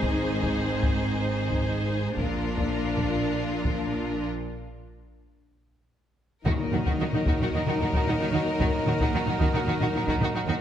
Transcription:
Already playing: double bass section G#1, cello section G#2, french horn section D#3 C4, viola section D#4, violin section G#4 C5
0.03 taiko
0.43 taiko
0.83 taiko
1.50 taiko
2.17 double bass section A#1, cello section A#2, french horn section F3 D4, viola section D4, violin section F4 A#4, taiko
2.58 taiko
2.98 taiko
3.65 taiko
6.44 double bass section D#2, cello section D#3, timpani D#3, french horn section F#3 D#4, string section A#3 D#4 F#4 D#5, viola section D#4, violin section F#4 A#4, trumpet section A#4, taiko
6.72 double bass section D#2, cello section D#3, viola section D#4, violin section F#4, taiko low-mid
6.85 cello section D#3, viola section D#4, violin section F#4, taiko
6.99 double bass section D#2, cello section D#3, viola section D#4, violin section F#4
7.13 cello section D#3, viola section D#4, violin section F#4, taiko low-mid
7.26 double bass section D#2, cello section D#3, viola section D#4, violin section F#4, taiko
7.40 cello section D#3, viola section D#4, violin section F#4, taiko low-mid
7.52 double bass section D#2, cello section D#3, viola section D#4, violin section F#4
7.66 cello section D#3, viola section D#4, violin section F#4, taiko low-mid
7.79 double bass section D#2, cello section D#3, viola section D#4, violin section F#4
7.93 cello section D#3, viola section D#4, violin section F#4, taiko
8.07 double bass section D#2, cello section D#3, viola section D#4, violin section F#4, taiko low-mid
8.20 cello section D#3, viola section D#4, violin section F#4
8.32 double bass section D#2, cello section D#3, viola section D#4, violin section F#4
8.59 double bass section D#2, cello section D#3, viola section D#4, violin section F#4, taiko
8.86 double bass section D#2, cello section D#3, viola section D#4, violin section F#4, taiko low-mid
9.00 cello section D#3, viola section D#4, violin section F#4, taiko
9.13 double bass section D#2, cello section D#3, viola section D#4, violin section F#4
9.26 cello section D#3, viola section D#4, violin section F#4, taiko low-mid
9.39 double bass section D#2, cello section D#3, viola section D#4, violin section F#4, taiko
9.53 cello section D#3, viola section D#4, violin section F#4, taiko low-mid
9.66 double bass section D#2, cello section D#3, viola section D#4, violin section F#4
9.80 cello section D#3, viola section D#4, violin section F#4, taiko low-mid
9.93 double bass section D#2, cello section D#3, viola section D#4, violin section F#4
10.06 cello section D#3, viola section D#4, violin section F#4, taiko
10.20 double bass section D#2, cello section D#3, viola section D#4, violin section F#4, taiko low-mid
10.34 cello section D#3, viola section D#4, violin section F#4
10.47 double bass section D#2, cello section D#3, viola section D#4, violin section F#4

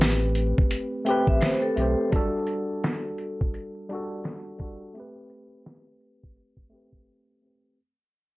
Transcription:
Already playing: sub bass A1, tine electric piano A3 C4 G4 B4
0.01 snare, closed hi-hat
0.35 closed hi-hat
0.58 kick
0.71 closed hi-hat
1.05 tine electric piano A3 C4 G4, vibraphone G5, closed hi-hat
1.10 tine electric piano B4
1.27 sub bass A1, vibraphone E5, kick
1.41 vibraphone C5, snare, closed hi-hat
1.62 vibraphone A4
1.76 sub bass B1, tine electric piano A3 C4 G4, closed hi-hat
1.81 tine electric piano C5
2.10 tine electric piano F#3 D4 F#4, kick, closed hi-hat
2.16 tine electric piano G3 A4
2.47 closed hi-hat
2.84 snare, closed hi-hat
3.18 closed hi-hat
3.41 kick
3.54 closed hi-hat
3.89 tine electric piano G3 D4 F#4, closed hi-hat
3.95 tine electric piano A4
4.24 snare, closed hi-hat
4.58 tine electric piano G3 D4 F#4, kick, closed hi-hat
4.64 tine electric piano A4
4.94 tine electric piano A3 C4 G4, closed hi-hat
5.00 tine electric piano B4
5.30 closed hi-hat
5.66 snare, closed hi-hat
6.00 closed hi-hat
6.23 kick
6.36 closed hi-hat
6.57 kick
6.69 tine electric piano A3 C4 G4
6.76 tine electric piano B4
6.92 kick
7.41 tine electric piano A3 C4 G4
7.47 tine electric piano B4

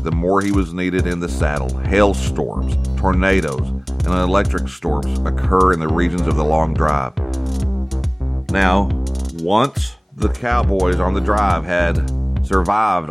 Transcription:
0.12 kick
0.41 closed hi-hat
0.44 closed hi-hat
0.48 closed hi-hat
0.51 kick, closed hi-hat
0.54 closed hi-hat
0.58 closed hi-hat
0.62 closed hi-hat
0.66 closed hi-hat
0.99 detuned saw bass C2, kick, closed hi-hat
1.11 closed hi-hat
1.28 detuned saw bass C2
1.40 kick
1.56 detuned saw bass C2, closed hi-hat
1.69 closed hi-hat
1.85 kick
2.14 closed hi-hat
2.17 closed hi-hat
2.23 closed hi-hat
2.27 kick, closed hi-hat
2.56 detuned saw bass C2
2.72 kick
2.85 closed hi-hat
3.13 kick
3.30 detuned saw bass C2, closed hi-hat
3.33 closed hi-hat
3.38 closed hi-hat
3.42 closed hi-hat
3.48 closed hi-hat
3.52 closed hi-hat
3.58 detuned saw bass C2, kick
3.87 detuned saw bass C2, closed hi-hat
4.00 kick, closed hi-hat
4.04 closed hi-hat
4.08 closed hi-hat
4.12 closed hi-hat
4.16 closed hi-hat
4.19 closed hi-hat
4.22 closed hi-hat
4.26 closed hi-hat
4.45 kick, closed hi-hat
4.58 closed hi-hat
4.87 detuned saw bass C2
5.03 detuned saw bass C2, closed hi-hat
5.16 closed hi-hat
5.44 kick
5.60 detuned saw bass C2, closed hi-hat
5.73 closed hi-hat
5.89 detuned saw bass C2, kick
6.18 detuned saw bass C2, closed hi-hat
6.31 kick, closed hi-hat
6.76 kick
6.89 closed hi-hat
7.17 detuned saw bass C2, kick
7.34 closed hi-hat
7.46 closed hi-hat
7.49 closed hi-hat
7.52 closed hi-hat
7.54 closed hi-hat
7.56 closed hi-hat
7.60 kick, closed hi-hat
7.91 detuned saw bass C2, closed hi-hat
8.04 kick, closed hi-hat
8.20 detuned saw bass C2
8.49 detuned saw bass C2, kick, closed hi-hat
8.62 closed hi-hat
8.90 kick
9.07 closed hi-hat
9.15 closed hi-hat
9.19 closed hi-hat
9.25 closed hi-hat
9.29 closed hi-hat
9.39 closed hi-hat
9.64 closed hi-hat
9.77 kick, closed hi-hat
10.22 detuned saw bass C2, kick, closed hi-hat
10.35 closed hi-hat
10.51 detuned saw bass C2
10.63 kick
10.79 detuned saw bass C2, closed hi-hat
10.93 closed hi-hat
11.38 closed hi-hat
11.50 kick, closed hi-hat
11.79 detuned saw bass C2
11.95 kick, closed hi-hat
12.08 closed hi-hat
12.37 kick
12.53 detuned saw bass C2, closed hi-hat
12.66 closed hi-hat

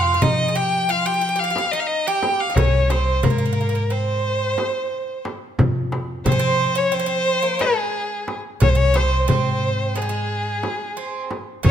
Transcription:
Already playing: upright bass F2, bouzouki F4, violin F5
0.14 bouzouki F4
0.22 upright bass F3, bouzouki D#4, violin D#5, darbuka dum, frame drum
0.48 bouzouki G#4
0.55 bouzouki G4, violin G5, darbuka ka
0.89 bouzouki F4, violin F5
1.06 bouzouki G4, violin G5
1.14 bouzouki G4
1.21 bouzouki G4
1.29 bouzouki G4
1.36 bouzouki G4, violin F5
1.44 bouzouki G4
1.50 bouzouki G4
1.56 bouzouki G4, darbuka tek, frame drum
1.72 bouzouki D#4, violin D#5
1.80 violin F5
1.87 violin D#5
2.07 bouzouki G4, violin G5
2.23 darbuka tek, frame drum
2.40 violin F5
2.50 bouzouki D#4
2.56 upright bass C2, bouzouki C#4, violin C#5, darbuka dum, frame drum
2.90 bouzouki C4, violin C5, darbuka tek, frame drum
3.23 upright bass G#2, bouzouki A#3, violin A#4, frame drum, darbuka dum
3.30 bouzouki A#3
3.38 bouzouki A#3
3.46 bouzouki A#3
3.53 bouzouki A#3
3.58 bouzouki A#3, darbuka ka
3.69 bouzouki A#3
3.75 bouzouki A#3
3.90 bouzouki C4, violin C5, darbuka ka
4.25 darbuka ka
4.58 darbuka tek, frame drum
4.92 darbuka ka
5.25 darbuka tek, frame drum
5.59 upright bass F2, frame drum, darbuka dum
5.92 darbuka tek, frame drum
6.26 upright bass F3, bouzouki C4, violin C5, frame drum, darbuka dum
6.32 bouzouki C#4
6.39 bouzouki C4
6.61 darbuka ka
6.75 bouzouki C#4, violin C#5
6.92 bouzouki C4, violin C5
6.99 bouzouki C#4
7.06 bouzouki C4
7.27 darbuka ka
7.42 bouzouki A#3
7.59 bouzouki G#3, violin G#4, darbuka tek, frame drum
8.28 darbuka tek, frame drum
8.60 upright bass C2, bouzouki C#4, violin C#5, frame drum, darbuka dum
8.69 violin C5
8.75 bouzouki C#4, violin C#5
8.94 bouzouki C4, violin C5, darbuka tek, frame drum
9.28 upright bass G#2, bouzouki C4, violin C5, frame drum, darbuka dum
9.63 darbuka ka
9.95 bouzouki G#3, violin G#4
10.02 bouzouki G3
10.09 bouzouki G#3
10.30 darbuka ka
10.63 darbuka tek, frame drum
10.97 bouzouki C4
11.31 darbuka tek, frame drum
11.63 upright bass F2, bouzouki C#4, violin C#5, frame drum, darbuka dum

